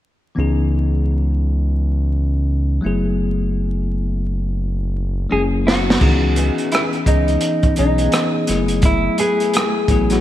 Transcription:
0.35 analog synth bass C#2, tine electric piano E3 B3 C#4 D#4
0.40 tine electric piano G#4
2.81 tine electric piano F#3 A3 B3 E4
2.85 analog synth bass F#1, tine electric piano G#4
5.30 analog synth bass F#1, tine electric piano F#3 G#3 C#4 E4 G#4, clean electric guitar G#4
5.37 tine electric piano A#3
5.67 clean electric guitar F#4, snare
5.90 snare
6.00 analog synth bass C#2, tine electric piano D#3 B3 C#4 D#4 G#4, kick, crash
6.06 tine electric piano E3
6.36 nylon-string guitar E3 B3 D#4 G#4, closed hi-hat
6.58 closed hi-hat
6.72 nylon-string guitar E3 B3 D#4 G#4, clean electric guitar E4, cross-stick, closed hi-hat
6.93 closed hi-hat
7.06 analog synth bass C#2, tine electric piano E3 B3 C#4 D#4 G#4, clean electric guitar D#4, kick, closed hi-hat
7.28 closed hi-hat
7.41 closed hi-hat
7.63 analog synth bass B1, kick, closed hi-hat
7.76 analog synth bass B1, tine electric piano E3 B3 C#4 D#4 G#4, clean electric guitar D#4, closed hi-hat
7.98 nylon-string guitar E3 B3 D#4 G#4, closed hi-hat
8.12 cross-stick, closed hi-hat
8.47 analog synth bass F#1, tine electric piano F#3 A3 B3 E4 G#4, cross-stick, closed hi-hat
8.68 closed hi-hat
8.82 clean electric guitar E4, kick, closed hi-hat
9.18 nylon-string guitar A3 E4 G#4 B4, clean electric guitar G#4, closed hi-hat
9.40 closed hi-hat
9.53 nylon-string guitar A3 E4 G#4 B4, cross-stick, closed hi-hat
9.88 analog synth bass A1, tine electric piano F#3 A3 B3 E4 G#4, kick, closed hi-hat
10.10 tine electric piano F#3 A3 B3 E4 F#4, cross-stick, closed hi-hat

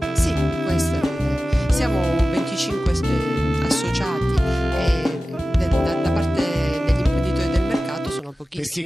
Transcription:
Already playing: reed electric piano C3 F3 C4 G4 A4 E5
0.02 tenor saxophone E4, muted fingered electric bass stroke, closed hi-hat
0.18 fingered electric bass E2, kick, closed hi-hat
0.35 fingered electric bass D2, reed electric piano D3 C4 D4 E4 G4, closed hi-hat
0.52 closed hi-hat
0.69 fingered electric bass E2, closed hi-hat
0.86 closed hi-hat
1.02 tenor saxophone D4, muted fingered electric bass stroke, snare
1.20 fingered electric bass C2, closed hi-hat
1.37 closed hi-hat
1.53 fingered electric bass B1, kick, snare, closed hi-hat
1.68 fingered electric bass C2, reed electric piano C3 C4 D4 E4 B4, tenor saxophone E4, kick, closed hi-hat
1.87 closed hi-hat
2.03 closed hi-hat
2.19 kick, closed hi-hat
2.37 snare
2.52 closed hi-hat
2.69 tenor saxophone G4, muted fingered electric bass stroke, snare, closed hi-hat
2.86 fingered electric bass E2, kick, closed hi-hat
3.02 fingered electric bass C2, reed electric piano C3 A#3 C4 D4 E4, tenor saxophone A4, closed hi-hat
3.20 muted fingered electric bass stroke, closed hi-hat
3.37 fingered electric bass D2, closed hi-hat
3.54 closed hi-hat
3.71 tenor saxophone A#4, muted fingered electric bass stroke, snare
3.87 fingered electric bass A#1, closed hi-hat
4.04 tenor saxophone G4, closed hi-hat
4.21 fingered electric bass B1, closed hi-hat
4.37 fingered electric bass C2, reed electric piano C3 F3 C4 G4 A4 E5, tenor saxophone F4, kick, closed hi-hat
4.55 closed hi-hat
4.71 trombone section G3 A3 C4, closed hi-hat
4.87 kick, closed hi-hat
5.05 snare
5.21 closed hi-hat
5.33 tenor saxophone D#4
5.38 tenor saxophone E4, muted fingered electric bass stroke, closed hi-hat
5.54 fingered electric bass E2, kick, closed hi-hat
5.71 fingered electric bass D2, reed electric piano D3 C4 D4 E4 G4, trombone section G3 A3 C4, kick, closed hi-hat
5.88 closed hi-hat
6.05 fingered electric bass E2, closed hi-hat
6.22 closed hi-hat
6.38 tenor saxophone D4, muted fingered electric bass stroke, snare
6.55 fingered electric bass C2, closed hi-hat
6.73 closed hi-hat
6.89 fingered electric bass B1, kick, snare, closed hi-hat
7.04 fingered electric bass C2, reed electric piano C3 C4 D4 E4 B4, tenor saxophone E4, kick, closed hi-hat
7.23 closed hi-hat
7.40 closed hi-hat
7.55 kick, closed hi-hat
7.74 snare
7.89 closed hi-hat
8.06 tenor saxophone G4, muted fingered electric bass stroke, closed hi-hat

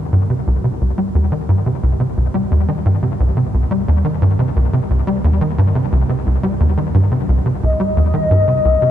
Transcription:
Already playing: analog synth bass D#3
0.13 analog synth bass G2
0.30 analog synth bass C3
0.47 analog synth bass C2
0.64 analog synth bass C3
0.81 analog synth bass C2
0.98 analog synth bass G3
1.15 analog synth bass D#2
1.32 analog synth bass D#3
1.49 analog synth bass G2
1.66 analog synth bass C3
1.83 analog synth bass C2
2.00 analog synth bass C3
2.17 analog synth bass C2
2.34 analog synth bass G3
2.51 analog synth bass D#2
2.68 analog synth bass D#3
2.85 analog synth bass G2
3.03 analog synth bass C3
3.20 analog synth bass C2
3.37 analog synth bass C3
3.54 analog synth bass C2
3.71 analog synth bass G3
3.88 analog synth bass D#2
4.05 analog synth bass D#3
4.22 analog synth bass G2
4.39 analog synth bass C3
4.56 analog synth bass C2
4.73 analog synth bass C3
4.90 analog synth bass C2
5.07 analog synth bass G3
5.24 analog synth bass D#2
5.41 analog synth bass D#3
5.58 analog synth bass G2
5.75 analog synth bass C3
5.92 analog synth bass C2
6.09 analog synth bass C3
6.26 analog synth bass C2
6.43 analog synth bass G3
6.60 analog synth bass D#2
6.77 analog synth bass D#3
6.94 analog synth bass G2
7.12 analog synth bass C3
7.29 analog synth bass C2
7.46 analog synth bass C3
7.63 analog synth bass C2, analog synth lead D#5
7.80 analog synth bass G3
7.97 analog synth bass D#2
8.14 analog synth bass D#3
8.31 analog synth bass G2
8.48 analog synth bass C3
8.65 analog synth bass C2
8.82 analog synth bass C3

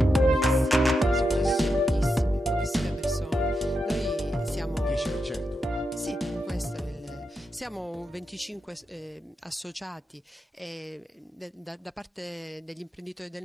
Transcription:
Already playing: analog synth bass C2, tine electric piano C4 D#4 G4 C5 D#5
0.01 mid tom
0.15 analog synth bass D2, analog polysynth C5, kick, closed hi-hat, cowbell
0.44 analog synth bass C2, clap, closed hi-hat
0.73 analog synth bass C2, tine electric piano C4 D#4 G4 C5 D#5, clap, closed hi-hat
0.87 clap
1.01 analog synth bass G1, tine electric piano F4 G4 A#4 D5, analog polysynth F5, kick, closed hi-hat
1.31 analog synth bass G1, closed hi-hat
1.45 analog polysynth G5
1.59 analog synth bass G1, snare, closed hi-hat
1.74 analog polysynth D5
1.88 analog synth bass G1, kick, closed hi-hat
2.02 analog polysynth F5, mid tom
2.17 analog synth bass G1, kick, closed hi-hat
2.46 analog synth bass A1, analog polysynth F5, closed hi-hat
2.74 analog synth bass G1, snare, closed hi-hat
3.03 analog synth bass G1, analog polysynth D5, closed hi-hat
3.32 analog synth bass G1, tine electric piano F4 G4 A#4 D5, analog polysynth F5, kick, closed hi-hat
3.61 analog synth bass G1, closed hi-hat
3.76 analog polysynth G5
3.90 analog synth bass G1, snare, closed hi-hat
4.04 analog polysynth D5
4.19 analog synth bass G1, closed hi-hat
4.33 analog polysynth F5, mid tom
4.48 analog synth bass G1, closed hi-hat
4.77 analog synth bass A1, analog polysynth D5, kick, closed hi-hat
5.05 analog synth bass G1, tine electric piano F4 G4 A#4 C5, snare, closed hi-hat
5.34 analog synth bass G1, closed hi-hat
5.63 analog synth bass A#1, tine electric piano D4 F4 A#4 D5, analog polysynth F5, kick, closed hi-hat
5.92 analog synth bass A#1, closed hi-hat
6.06 analog polysynth G5
6.21 analog synth bass A#1, snare, closed hi-hat
6.35 analog polysynth D5
6.50 analog synth bass A#1, kick, closed hi-hat
6.64 analog polysynth F5, mid tom
6.79 analog synth bass A#1, kick, closed hi-hat
7.07 analog synth bass C2, analog polysynth F5, closed hi-hat
7.36 analog synth bass A#1, snare, closed hi-hat
7.65 analog synth bass A#1, analog polysynth D5, closed hi-hat
7.94 analog synth bass A#1, tine electric piano D4 F4 A#4 D5, analog polysynth A#4, kick, closed hi-hat
8.08 mid tom
8.23 analog synth bass A#1, closed hi-hat
8.37 analog polysynth C5
8.52 analog synth bass A#1, snare, closed hi-hat
8.66 analog polysynth D5
8.80 analog synth bass A#1, closed hi-hat, mid tom
8.95 analog polysynth D5, mid tom
9.09 analog synth bass A#1, closed hi-hat
9.38 analog synth bass C2, analog polysynth F5, kick, closed hi-hat
9.67 analog synth bass A#1, clap, closed hi-hat
9.96 analog synth bass A#1, clap, closed hi-hat
10.10 clap

